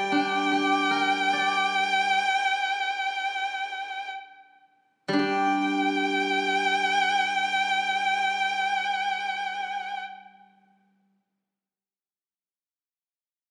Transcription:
Already playing: G3 G5
0.12 D4
0.51 G4
0.91 A#4
1.33 D5
5.08 G3
5.13 D4
5.19 G4 G5

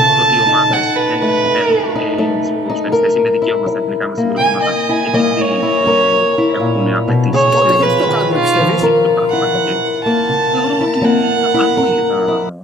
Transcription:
Already playing: B2 A4 A5
0.47 D#4
0.70 F#3 F#5
0.96 B4
1.20 A3 B4
1.45 F#2
1.95 D#4
2.18 F#3 A3
2.69 D#4
2.92 F#2 A#4
3.42 E4
3.66 F#3
4.18 A#3
4.37 C#3 G#5
4.62 D#5
4.89 E4 G#5
5.13 F#3 A#3 D#5
5.42 C#5
5.63 E4
5.86 F#2 A#4
6.38 E4
6.60 A#2
7.08 B2
7.33 C#3 G#4 C#5
7.83 F4 B4
8.08 D#3
8.34 F4
8.59 F3
8.82 F#2 A#4
9.30 E4 F#5
9.54 F#3
10.04 A#3 A5
10.29 C#3
10.81 E4
11.02 F#3 A#3 F#5
11.54 E4
11.77 F#2 A#4
12.28 E4

